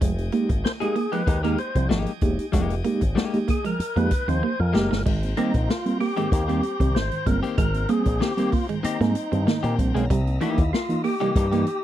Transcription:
Already playing: D#5 G5 G#5
0.01 F1 F3 G#3, kick, closed hi-hat
0.18 D#4 G4, closed hi-hat
0.32 G#3 A#3 D#4 G4, closed hi-hat
0.49 G#1, muted clean electric guitar stroke, kick, closed hi-hat
0.64 C5, muted clean electric guitar stroke, snare
0.80 G#3 A#3 D#4 G4 G#4, closed hi-hat
0.95 A#3, closed hi-hat
1.12 F3 G#3 A#3 D#4 G4 B4, closed hi-hat
1.26 D#2 G#3 A#3 D#4 G4, kick, closed hi-hat
1.43 G#3 A#3 D#4 G4 A#4, closed hi-hat
1.58 C5, muted clean electric guitar stroke, closed hi-hat
1.75 C2 F3 C4, kick, closed hi-hat
1.89 G#1 F3 G#3 A#3 D#4 G4, snare
2.06 closed hi-hat
2.21 E1 G#3 A#3 D#4 G4, kick, closed hi-hat
2.39 D#4 G4, closed hi-hat
2.52 F1 F3 G#3 A#3 D#4 G4, kick, closed hi-hat
2.70 D#4 G4, closed hi-hat
2.84 G#3 A#3 D#4 G4, closed hi-hat
3.01 G#1, muted clean electric guitar stroke, kick, closed hi-hat
3.15 G#3 A#3 D#4 G4, muted clean electric guitar stroke, snare
3.33 G#3 A#3 D#4 G4, closed hi-hat
3.48 A#3 G#4, kick, closed hi-hat
3.64 F3 G#3 A#4, closed hi-hat
3.79 muted picked electric bass stroke, closed hi-hat
3.96 F2 G#3 A#3 D#4 G4 B4, closed hi-hat
4.11 muted clean electric guitar stroke, kick, closed hi-hat
4.28 D#2 F3 C4 C5, closed hi-hat
4.43 A#3 D#4 G4
4.60 F2 F3 A#4, muted clean electric guitar stroke
4.73 F#1 G#3 A#3 D#4 G4, snare
4.91 G1 G#3, snare
5.06 G#1 G#2 D#3 G#3 C5 G5 A#5, kick, crash
5.23 A#3 C4, closed hi-hat
5.37 D#3 G3 A#3 C4 D#4 G4, closed hi-hat
5.54 A#1, muted clean electric guitar stroke, kick, closed hi-hat
5.69 F4, muted clean electric guitar stroke, snare
5.86 G3 A#3 C4, closed hi-hat
6.00 A#3 G4, open hi-hat
6.17 G#2 D#3 G#3 A#3 C4 G4, closed hi-hat
6.31 D#2 D#3 A#3 C4 G4, kick, closed hi-hat
6.48 D#3 G3 A#3 C4 G4, closed hi-hat
6.63 muted clean electric guitar stroke, closed hi-hat
6.80 C2 G#2 D#3 C4, kick, closed hi-hat
6.95 G#1 A#3 C4 C5, snare
7.11 G#2 D#3, closed hi-hat
7.26 G1 G3 G#3 A#3 C4 A#4, kick, closed hi-hat
7.43 D#3 A#3 C4 G4, closed hi-hat
7.58 G#1 G#2 D#3 G#3 A#4, kick, closed hi-hat
7.74 A#3 C4, closed hi-hat
7.89 G3 A#3 C4 G#4, closed hi-hat
8.05 A#1, muted clean electric guitar stroke, kick, closed hi-hat
8.20 D#3 A#3 C4 G4, muted clean electric guitar stroke, snare
8.37 D#3 G3 A#3 C4 G4, closed hi-hat
8.52 A#3 F4, kick, open hi-hat
8.69 G#2 D#3 G#3, closed hi-hat
8.83 D#3 A#3 C4 D#4 G4, muted picked electric bass stroke, closed hi-hat
9.00 G#2 G3 A#3 C4, snare, closed hi-hat
9.15 muted clean electric guitar stroke, closed hi-hat
9.32 G2 G#2 D#3 C4, closed hi-hat
9.47 G#2 D#3 A#3, snare
9.63 A#2 D#3 A#3 C4 G4, muted clean electric guitar stroke, closed hi-hat
9.78 A#1 G3 A#3 C4, kick, closed hi-hat
9.94 B1 D#3 G#3 A#3 C4 G#4, closed hi-hat
10.10 C2 C3 G3 D#5 E5, kick, closed hi-hat
10.26 A#3 D#4, closed hi-hat
10.41 E3 A#3 D#4 E4 G4, closed hi-hat
10.58 D#2, muted clean electric guitar stroke, kick, closed hi-hat
10.73 F4, muted clean electric guitar stroke, snare
10.89 E3 A#3 D#4, closed hi-hat
11.04 A#3 G4, open hi-hat
11.20 C3 E3 G3 A#3 D#4 G4, closed hi-hat
11.35 G2 E3 A#3 D#4 G4, kick, closed hi-hat
11.51 E3 A#3 D#4 G4, snare, closed hi-hat
11.66 muted clean electric guitar stroke, closed hi-hat

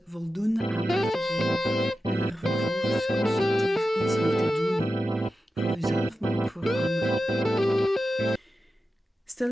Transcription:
0.60 A2 G3 B3 C4 E4
0.90 G4
1.03 A4
1.15 C5
1.38 A2 G3 B3 C4 E4 C5
1.65 A2 G3 B3 C4 E4
2.05 A2 G3 B3 C4 E4
2.43 A2 G3 B3 C4 E4 C5
2.83 A2 G3 B3 C4 E4
3.09 A2 G3 B3 C4 E4
3.25 A4
3.40 G4
3.77 A4
4.00 A2 G3 B3 C4 E4
4.79 A2 G3 B3 C4 E4
5.57 A2 G3 B3 C4 E4
5.83 A2 G3 B3 C4 E4
6.23 A2 G3 B3 C4 E4
6.62 A2 G3 B3 C4 E4
6.66 C5
7.01 A2 G3 B3 C4 E4
7.28 A2 G3 B3 C4 E4
7.45 A4
7.58 G4
7.96 C5
8.19 A2 G3 A3 C4 E4

